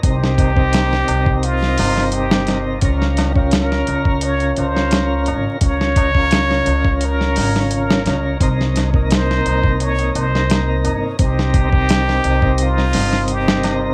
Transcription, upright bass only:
X:1
M:4/4
L:1/8
Q:1/4=86
K:Cphr
V:1 name="Upright bass" clef=bass
C,,3 C,,2 G,,,3 | D,,3 D,,2 D,,2 A,,, | D,,3 D,,2 A,,,2 D,, | C,,3 C,,2 C,,2 G,,, |
C,,3 C,,2 G,,,3 |]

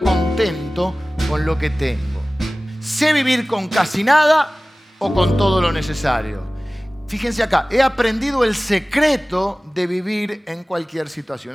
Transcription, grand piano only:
X:1
M:4/4
L:1/8
Q:"Swing" 1/4=40
K:G
V:1 name="Grand piano"
[cf]6 z2 | d8 |]
V:2 name="Grand piano"
[F,A,CE]8 | [G,,D,F,A,B,]8 |]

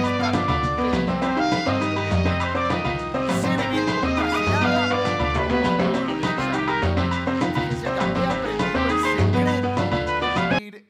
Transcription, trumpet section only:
X:1
M:4/4
L:1/8
Q:1/4=204
K:Cm
V:1 name="Trumpet section"
[dd'] f [dd']4 z2 | [cc'] f2 [ee']4- [ee'] | [cc'] [dd'] [ee']4 z2 | [Bb] [cc']2 [ee'] f [ee']2 f- |
f [dd']2 [dd'] [=B=b] [Bb]2 z | z8 | z8 | z8 |
z8 |]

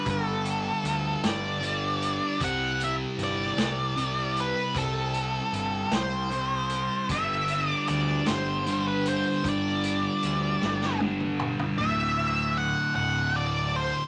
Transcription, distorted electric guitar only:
X:1
M:6/8
L:1/8
Q:3/8=51
K:G
V:1 name="Distorted electric guitar" clef=bass
[G,,D,G,]4 [G,,D,G,]2 | [C,G,C]4 [C,G,C]2 | [C,G,C]4 [C,G,C]2 | [G,,D,G,]4 [G,,D,G,]2 |
[G,,D,G,]4 [G,,D,G,]2 | [D,,A,,D,]6 |]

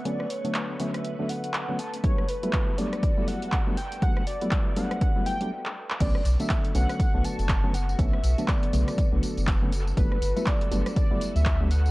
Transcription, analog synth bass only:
X:1
M:4/4
L:1/16
Q:"Swing 16ths" 1/4=121
K:Bm
V:1 name="Analog synth bass" clef=bass
z16 | z16 | z16 | B,,, z B,,, z3 B,,, z2 B,,, z F,,,4- F,,, |
B,,, z B,,, z3 B,,, z2 B,,, z F,,,4- F,,, | G,,, z G,,, z3 G,,, z2 G,,, z D,,4- D,, |]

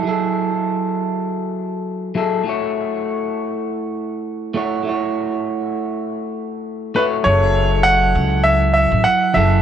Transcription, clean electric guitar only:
X:1
M:4/4
L:1/8
Q:"Swing 16ths" 1/4=100
K:F#m
V:1 name="Clean electric guitar"
[F,EGA]6- [F,EGA] [F,EGA] | [A,EFc]6- [A,EFc] [A,EFc] | [A,EFc]6- [A,EFc] [A,EFc] | [F,EGA]6- [F,EGA] [F,EGA] |]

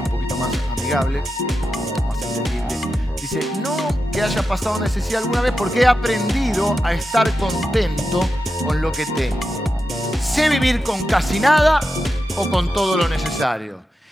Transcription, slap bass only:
X:1
M:4/4
L:1/16
Q:"Swing 16ths" 1/4=125
K:Eblyd
V:1 name="Slap bass" clef=bass
F,, z F,,,2 z2 F,,3 F,, z3 B,,,2 _A,, | B,,, z B,,2 B,,,2 E,,3 E,, z6 | F,, z F,,,2 z2 F,,3 F,, z3 B,,,2 _A,, | B,,, z B,,2 B,,,2 E,,3 E,, z3 E,,2 C,, |
F,, z F,,,2 F,, z F,,3 F,, z3 B,,,2 _A,, | B,,, z B,,2 B,,,2 E,,3 E,, z2 C,, C,, G,, z | F,, z F,,,2 F,, z F,,3 F,, z3 B,,,2 _A,, |]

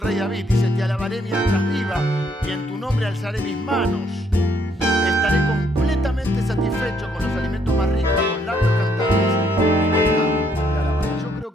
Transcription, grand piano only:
X:1
M:4/4
L:1/8
Q:"Swing" 1/4=126
K:F
V:1 name="Grand piano"
[B,DFA] z4 [B,DFA] z2 | z6 z [B,DFA] | z4 [B,DFA]3 z | [B,DEG] z2 [B,DEG] z4 |
[A,CEG] z4 z [A,CEG] z | [A,_EGd]3 z4 z |]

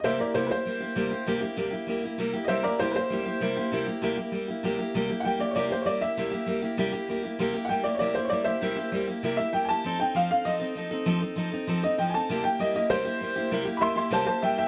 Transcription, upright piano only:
X:1
M:4/4
L:1/8
Q:1/4=196
K:Cmix
V:1 name="Upright piano"
[c_e=e] [Bd] [Ec] [=Bc]4- [Bc]- | [=Bc] z6 z | [c_e=e] [Bd] [Ec] [=Bc]4- [Bc]- | [=Bc] z6 z |
z2 [^fg] d [_d=d] c [_d=d] e- | e3 z4 z | z2 [^fg] d [_d=d] c [_d=d] [ce]- | [ce]3 z2 e g [_a=a]- |
[_a=a] g f f _e4 | z4 z _e g [_a=a]- | [_a=a] g _e e c4 | z2 [e=bc'] [ec'] [ca] [ca] [eg] [eg] |]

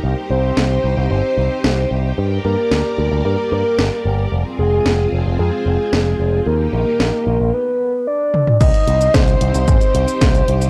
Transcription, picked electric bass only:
X:1
M:4/4
L:1/16
Q:1/4=112
K:Cm
V:1 name="Picked electric bass" clef=bass
C,, z C,, z C,, z C,, C,, G,,, z C,, z C,, z C,, z | G,, z G,, z D,, z D,, D,, G,, z G,, z G,,, z G,,, z | F,,, z F,,, z F,,, z F,,, F,,, F,, z F,,, z F,,, z F,,, z | E,, z B,,, z B,,, z B,,, B,,, z8 |
C,, z C,, z C,, z C,, C,, G,,, z C,, z C,, z C,, z |]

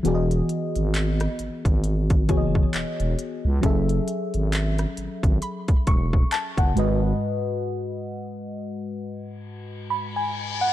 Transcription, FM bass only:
X:1
M:4/4
L:1/16
Q:"Swing 16ths" 1/4=67
K:G#phr
V:1 name="FM bass" clef=bass
E,,,2 z G,,,3 G,,, G,,,3 F,,,2 E,,, E,,, z C,, | F,,,2 z G,,,3 G,,, G,,, z E,,, E,,,2 z F,,, G,,,2 | z16 |]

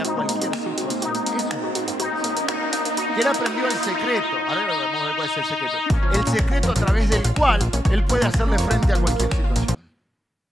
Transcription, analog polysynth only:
X:1
M:4/4
L:1/8
Q:1/4=123
K:Bbm
V:1 name="Analog polysynth"
E4 E4 | E2 E2 E2 E2 | E E E E E E E E | D4 z4 |
z2 B,6 |]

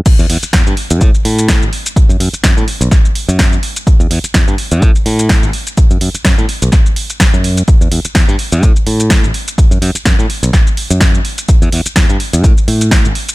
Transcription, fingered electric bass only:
X:1
M:4/4
L:1/16
Q:"Swing 16ths" 1/4=126
K:Ador
V:1 name="Fingered electric bass" clef=bass
z E,, E,, z E,, G,, z E,, A,, z A,,3 A,,, z2 | z F,, F,, z F,, A,, z B,,, z3 F,,2 z3 | z E,, E,, z E,, G,, z E,, A,, z A,,3 A,,, z2 | z F,, F,, z F,, A,, z B,,, z4 z F,,2 z |
z E,, E,, z E,, G,, z E,, A,, z A,,3 A,,, z2 | z F,, F,, z F,, A,, z B,,, z3 F,,2 z3 | z E,, E,, z E,, G,, z E,, A,, z A,,3 A,,, z2 |]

